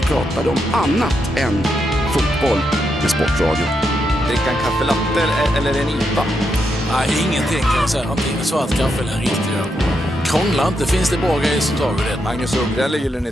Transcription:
<<
  \new Staff \with { instrumentName = "Lead electric guitar" } { \time 4/4 \key a \minor \tempo 4 = 110 r2. gis'8. b'16 | d''8. e''16 f''8. g''16 f''8. e''4 d''16 | c''2 r2 | r1 |
r1 | r1 | }
  \new Staff \with { instrumentName = "Lead electric guitar" } { \time 4/4 \key a \minor r2. e'8. g'16 | a'8. c''16 d''8. e''16 d''8. a'4 a'16 | a'2 r2 | r1 |
r1 | r1 | }
  \new Staff \with { instrumentName = "Tonewheel organ" } { \time 4/4 \key a \minor << { r1 | r1 | r1 | <a b c' d' e' f' g' a' b' c'' d''>8 r2. r8 |
r1 | r1 | } \\ { <b e' gis' e''>1 | <a d' f' d''>1 | <a c' e' c''>1 | <a c' e' c''>1~ |
<a c' e' c''>2 <b e' b'>4 <a e' a' e''>4~ | <a e' a' e''>1 | } >> }
  \new Staff \with { instrumentName = "Overdriven electric guitar" } { \clef bass \time 4/4 \key a \minor <e, b, e>4. <e, b, e>4. <e, b, e>4 | <d a d'>4. <d a d'>4. <d a d'>4 | <a, e a>4. <a, e a>4. <a, e a>4 | <a, e a>4 <d a d'>8. <a, e>16 <a, e>16 <a, e>8 <a, e>16 <c g>16 <a, e>16 r8 |
<b, fis b>8 <a, e>16 <a, e>16 <g d' g'>8. r16 <e b e'>4 <a, e a>8 <a, e>8 | <a, e a>4 <d a d'>8. <a, e>16 <a, e>16 <a, e>8 <a, e>16 <c g>16 <a, e>16 r8 | }
  \new Staff \with { instrumentName = "Fingered electric bass" } { \clef bass \time 4/4 \key a \minor e,,8 e,,8 e,,8 e,,8 e,,8 e,,8 d,8 cis,8 | d,8 d,8 d,8 d,8 d,8 d,8 c,8 b,,8 | a,,8 a,,8 a,,8 a,,8 a,,8 a,,8 g,,8 a,,8 | a,,4 d,8. a,,16 a,,16 a,,8 a,,16 c,16 a,,16 r8 |
b,,8 a,,16 a,,16 g,8. r16 e,4 a,,8 a,,8 | a,,4 d,8. a,,16 a,,16 a,,8 a,,16 c,16 a,,16 r8 | }
  \new DrumStaff \with { instrumentName = "Drums" } \drummode { \time 4/4 <hh bd>8 hh8 <hh sn>16 hh16 hh16 hh16 <hh bd>16 hh16 hh8 <hh sn>16 hh16 <hh bd>16 sn16 | <hh bd>8 hh8 <hh sn>8 hh8 <hh bd>8 hh8 <hh sn>8 <hh bd>16 sn16 | <hh bd>8 hh8 <hh sn>16 hh16 hh16 hh16 <hh bd>16 hh16 hh8 <hh sn>16 hh16 sn16 sn16 | <cymc bd>4 <hh sn>4 <hh bd>4 <hh sn>4 |
<hh bd>4 <hh sn>4 <hh bd>4 <hh sn>4 | <hh bd>4 <hh sn>4 <hh bd>4 <hh sn>4 | }
>>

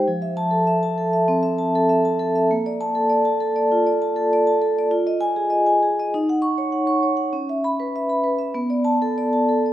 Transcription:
\new Staff \with { instrumentName = "Vibraphone" } { \time 4/4 \key f \dorian \tempo 4 = 99 << { r8 a''8 r2. | r8 a''8 r2. | r8 aes''8 r4. des'''8 r4 | r8 ces'''8 r4. a''8 r4 | } \\ { f16 e''8 a'16 e''16 a''16 a'16 e''16 c'16 e''16 a''16 a'16 e''16 a''16 a'16 e''16 | bes16 d''8 a'16 d''16 a''16 a'16 d''16 f'16 d''16 a''16 a'16 d''16 a''16 a'16 d''16 | f'16 ees''8 aes'16 ees''16 aes''16 aes'16 ees''16 ees'16 ges''8 des''16 ges''16 des'''16 des''16 ges''16 | des'16 fes''8 ces''16 fes''16 ces'''16 ces''16 fes''16 b16 d''8 a'16 d''16 a''16 a'16 d''16 | } >> }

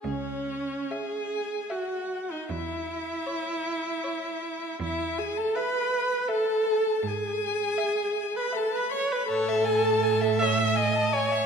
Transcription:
<<
  \new Staff \with { instrumentName = "Violin" } { \time 3/4 \key cis \minor \tempo 4 = 80 cis''4 gis''4 fis''8. dis''16 | e''2. | e''8 gis''16 a''16 b''4 a''4 | gis''4.~ gis''16 b''16 a''16 b''16 cis'''16 b''16 |
a''4. e'''8 dis'''8 cis'''8 | }
  \new Staff \with { instrumentName = "Violin" } { \time 3/4 \key cis \minor r4 e''8. r16 e''8. r16 | r4 cis''8. r16 cis''8. r16 | r4 e''8. r16 e''8. r16 | r4 e''8. r16 e''8. r16 |
cis''16 e''16 gis''16 a''16 gis''16 e''16 cis''16 e''16 gis''16 a''16 gis''16 e''16 | }
  \new Staff \with { instrumentName = "Viola" } { \time 3/4 \key cis \minor cis'4 gis'4 fis'8. dis'16 | e'2. | e'8 gis'16 a'16 b'4 a'4 | gis'4.~ gis'16 b'16 a'16 b'16 cis''16 b'16 |
a'4. e''8 dis''8 cis''8 | }
  \new Staff \with { instrumentName = "Cello" } { \clef bass \time 3/4 \key cis \minor cis,4 r2 | e,4 r2 | e,4 r2 | gis,4 r2 |
a,2. | }
>>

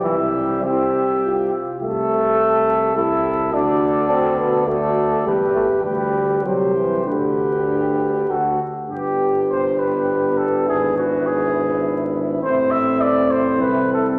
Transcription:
<<
  \new Staff \with { instrumentName = "Trumpet" } { \time 3/4 \key c \major \tempo 4 = 102 e''4 e''4. r8 | \key g \major e''2 e''4 | d''2 d''4 | b'4 b'4 c''4 |
b'2 a'8 r8 | g'4 c''8 b'4 a'8 | gis'8 fis'8 gis'4. r8 | c''8 e''8 d''8 c''8 b'8 a'8 | }
  \new Staff \with { instrumentName = "Flugelhorn" } { \time 3/4 \key c \major g'4 g'4. r8 | \key g \major a'2 a'4 | a'2 a'4 | g'4 g'4 g'4 |
g'2 fis'8 r8 | g'2. | e'2.~ | e'2. | }
  \new Staff \with { instrumentName = "French horn" } { \time 3/4 \key c \major e'4 e'8 r8 f'4 | \key g \major g'2 g'4 | fis'2 fis'4 | g'4 g'4 g'4 |
d'2 d'8 r8 | d'2.~ | d'2. | c'2. | }
  \new Staff \with { instrumentName = "Trombone" } { \time 3/4 \key c \major e8 g8 c'4. r8 | \key g \major a2 e'4 | d'4 c'8 b8 a4 | g8 a8 g4 fis8 e8 |
d2~ d8 r8 | b2.~ | b2. | a2. | }
  \new Staff \with { instrumentName = "Tuba" } { \clef bass \time 3/4 \key c \major c,2~ c,8 r8 | \key g \major c,2. | d,2. | e,4 d,4 c,4 |
d,2 d,8 r8 | g,,2. | gis,,2. | a,,2 c,4 | }
>>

